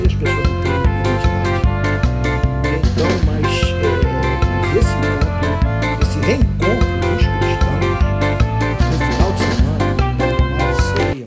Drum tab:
HH |------x-----------x-----------x-----------x-----|------x-----------x-----------x-----------------|p-----x-----------x-----------x-----------o-----|p-----x-----------x-----------x-----------x-----|
SD |------------r-----------------------r-----------|------------r-----------------------o---o---o---|------------r-----------------------r-----------|------------r-----------------------r-----------|
BD |o-----------o-----------o-----------o-----------|o-----------o-----------o-----------o-----------|o-----------o-----------o-----------o-----------|o-----------o-----------o-----------o-----------|

HH |------x-----------x-----------x-----------x-----|------x-----------x-----------------------------|------x-----------x-----------x-----------x-----|
SD |------------r-----------------------r-----------|------------r-----------o--o-----o--o-----o--o--|------------r-----------------------r-----------|
BD |o-----------o-----------o-----------o-----------|o-----------o-----------o-----------o-----------|o-----------o-----------o-----------o-----------|